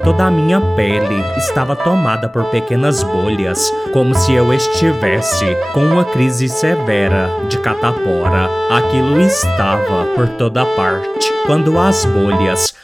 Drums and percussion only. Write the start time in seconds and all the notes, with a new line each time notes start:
0.03 tabla na, tabla ge
0.62 tabla tin, tabla ge
0.90 tabla na
1.21 tabla tin, tabla ge
1.51 tabla na
1.66 tabla ke
1.80 tabla na
2.39 tabla tin
2.98 tabla na, tabla ge
3.28 tabla ge
3.57 tabla te
3.73 tabla te
3.86 tabla ke
4.02 tabla te
4.15 tabla na, tabla ge
4.74 tabla tin, tabla ge
5.03 tabla na
5.17 tabla ke
5.32 tabla tin, tabla ge
5.62 tabla na
5.77 tabla ke
5.91 tabla na
6.50 tabla tin
6.79 tabla na
7.08 tabla na, tabla ge
7.37 tabla ge
7.67 tabla te
7.82 tabla te
7.97 tabla ke
8.11 tabla te
8.25 tabla na, tabla ge
8.84 tabla tin, tabla ge
9.13 tabla na
9.43 tabla tin, tabla ge
9.72 tabla na
10.01 tabla te
10.30 tabla te
10.58 tabla tin
10.87 tabla na
11.16 tabla te
11.30 tabla te
11.45 tabla ke
11.59 tabla te
11.75 tabla na, tabla ge
12.03 tabla ge
12.32 tabla na, tabla ge